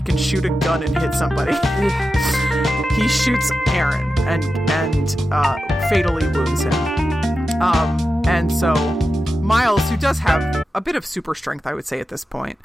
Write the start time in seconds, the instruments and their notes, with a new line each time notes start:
0.09 fingered electric bass C2, reed electric piano D4 D#4 A#4, kick, closed hi-hat
0.35 closed hi-hat
0.48 reed electric piano D4 D#4 A#4
0.61 clean electric guitar A#3 D#4 G4, snare, closed hi-hat
0.73 reed electric piano D4 D#4 A#4
0.87 fingered electric bass C2, kick, closed hi-hat
0.96 electric slide guitar F4, closed hi-hat
1.12 fingered electric bass C2, closed hi-hat
1.31 electric slide guitar G4
1.38 closed hi-hat
1.47 electric slide guitar F4, muted fingered electric bass stroke, snare
1.63 fingered electric bass C2, clean electric guitar A#3 D#4 G4, electric slide guitar G4, kick, snare, closed hi-hat
1.76 closed hi-hat
1.82 electric slide guitar A#4
1.89 closed hi-hat
2.00 electric slide guitar G4, closed hi-hat
2.14 fingered electric bass C2, reed electric piano D4 D#4 A#4, electric slide guitar A#4, kick, closed hi-hat
2.27 closed hi-hat
2.34 electric slide guitar C5
2.39 closed hi-hat
2.51 reed electric piano D4 D#4 A#4, electric slide guitar A#4, closed hi-hat
2.64 clean electric guitar A#3 D#4 G4, electric slide guitar C5, snare, closed hi-hat
2.77 reed electric piano D4 D#4 A#4, closed hi-hat
2.84 electric slide guitar C5
2.90 fingered electric bass C2, kick, closed hi-hat
3.01 electric slide guitar C5, closed hi-hat
3.15 closed hi-hat
3.19 electric slide guitar C5
3.34 electric slide guitar C5
3.41 closed hi-hat
3.51 electric slide guitar C5
3.66 fingered electric bass C2, clean electric guitar A#3 D#4 G4, kick, snare, closed hi-hat
3.91 closed hi-hat
4.17 fingered electric bass G1, reed electric piano A#3 F4 A4, kick, closed hi-hat
4.42 closed hi-hat
4.54 reed electric piano A#3 F4 A4
4.67 clean electric guitar F3 A#3 D4 G4, snare, closed hi-hat
4.80 reed electric piano A#3 F4 A4
4.93 fingered electric bass G1, kick, closed hi-hat
5.06 closed hi-hat
5.18 fingered electric bass G1, closed hi-hat
5.44 electric slide guitar A#5, closed hi-hat
5.57 electric slide guitar G5, muted fingered electric bass stroke
5.69 fingered electric bass G1, clean electric guitar F3 A#3 D4 G4, electric slide guitar D5, kick, high tom
5.83 electric slide guitar F5
5.95 electric slide guitar D5, mid tom
6.08 electric slide guitar A#4, kick
6.20 fingered electric bass D#2, reed electric piano D4 F4 G4, electric slide guitar C5, kick, closed hi-hat
6.33 electric slide guitar A#4, closed hi-hat
6.46 electric slide guitar F4, closed hi-hat
6.59 reed electric piano D4 F4 G4, electric slide guitar G4, closed hi-hat
6.71 clean electric guitar A#3 D4 G4, electric slide guitar F4, snare, closed hi-hat
6.84 reed electric piano D4 F4 G4, electric slide guitar D4, closed hi-hat
6.97 fingered electric bass D#2, electric slide guitar D#4, kick, closed hi-hat
7.10 electric slide guitar D4, closed hi-hat
7.23 electric slide guitar A#3, closed hi-hat
7.36 electric slide guitar C4
7.48 electric slide guitar A#3, closed hi-hat
7.73 fingered electric bass D#2, clean electric guitar A#3 D4 G4, electric slide guitar A#3, kick, snare, closed hi-hat
7.99 closed hi-hat
8.24 fingered electric bass D#2, reed electric piano D4 F4 G4, kick, closed hi-hat
8.50 closed hi-hat
8.62 reed electric piano D4 F4 G4
8.75 clean electric guitar A#3 D4 G4, snare, closed hi-hat
8.87 reed electric piano D4 F4 G4
9.01 fingered electric bass D#2, kick, closed hi-hat
9.14 closed hi-hat
9.26 fingered electric bass D#2, closed hi-hat
9.52 closed hi-hat
9.64 muted fingered electric bass stroke
9.77 fingered electric bass D#2, clean electric guitar A#3 D4 G4, kick, snare, closed hi-hat
9.90 closed hi-hat
10.03 closed hi-hat
10.15 closed hi-hat
10.27 fingered electric bass D2, reed electric piano C4 D#4 F#4, electric slide guitar D5 F#5, kick, closed hi-hat
10.41 closed hi-hat
10.53 electric slide guitar A4 D5, closed hi-hat